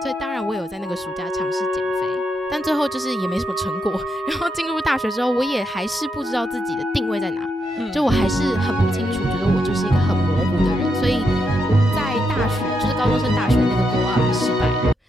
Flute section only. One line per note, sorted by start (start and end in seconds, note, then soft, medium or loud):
0.00 0.58 G#5 soft
0.80 2.57 A#5 medium
2.60 4.36 C#6 soft
4.39 6.19 B5 medium
6.22 7.83 G#5 soft
8.09 8.96 C#6 soft
9.01 9.89 C#6 medium
9.93 10.36 B5 soft
10.38 10.80 B5 soft
10.81 11.25 B5 medium
11.27 11.70 B5 soft
11.71 12.58 B5 medium
12.60 13.24 B5 medium
13.50 13.93 B5 medium
13.94 14.38 B5 medium
14.39 14.93 B5 medium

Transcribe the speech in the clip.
所以，当然我有在那个暑假尝试减肥。但最后就是也没什么成果， 然后进入大学之后，我也还是不知道自己的定位在哪，嗯，就我还是很不清楚，觉得我就是一个很模糊的人，所以 在大学就是高中升大学那个 glow up 失败了。